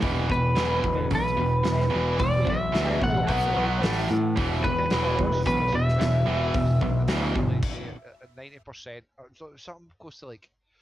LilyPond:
<<
  \new Staff \with { instrumentName = "Lead electric guitar" } { \time 4/4 \key b \phrygian \tempo 4 = 111 r8 b'4. b'2 | d''8 e''4 fis''4. r4 | r8 b'4. b'8 e''4.~ | e''2. r4 | }
  \new Staff \with { instrumentName = "Distorted electric guitar" } { \clef bass \time 4/4 \key b \phrygian <e, b, e>8 <e, b,>8 <e, b, e>8 <e, b,>8 <e, b,>8 <e, b,>8 <e, b,>8 <e, b, e>8 | <e, b,>8 <e, b,>8 <e, b, e>8 <e, b,>8 <b, fis b>8 <b, fis b>8 <a, e a>8 <a, e>8 | <e, b, e>8 <e, b,>8 <e, b, e>8 <e, b,>8 <e, b,>8 <e, b,>8 <e, b,>8 <e, b, e>8 | <e, b,>8 <e, b,>8 <e, b, e>8 <e, b,>8 r2 | }
  \new Staff \with { instrumentName = "Overdriven electric guitar" } { \clef bass \time 4/4 \key b \phrygian <e, b, e>8 <e, b,>8 <e, b, e>8 <e, b,>8 <e, b,>8 <e, b,>8 <e, b,>8 <e, b, e>8 | <e, b,>8 <e, b,>8 <e, b, e>8 <e, b,>8 <b, fis b>8 <b, fis b>8 <a, e a>8 <a, e>8 | <e, b, e>8 <e, b,>8 <e, b, e>8 <e, b,>8 <e, b,>8 <e, b,>8 <e, b,>8 <e, b, e>8 | <e, b,>8 <e, b,>8 <e, b, e>8 <e, b,>8 r2 | }
  \new Staff \with { instrumentName = "Picked electric bass" } { \clef bass \time 4/4 \key b \phrygian e,,8 e,,8 e,,8 e,,8 b,,8 e,,8 e,,8 e,,8 | e,,8 b,,8 d,8 a,,8 b,,8 b,,8 a,,8 a,8 | e,,8 e,,8 e,,8 e,,8 b,,8 e,,8 e,,8 e,,8 | e,,8 b,,8 d,8 g,,8 r2 | }
  \new DrumStaff \with { instrumentName = "Drums" } \drummode { \time 4/4 <hho bd>8 bd8 <hho sn>8 bd8 <hho bd>4 <hho sn>16 sn8. | <hho bd>8 bd8 <hho sn>8 bd8 <hho bd>4 <hho sn>4 | <hho bd>8 bd8 <hho sn>8 bd8 <hho bd>8. sn16 <hho sn>4 | <hho bd>8 bd8 <hho sn>8 bd8 <cymc bd>4 r4 | }
>>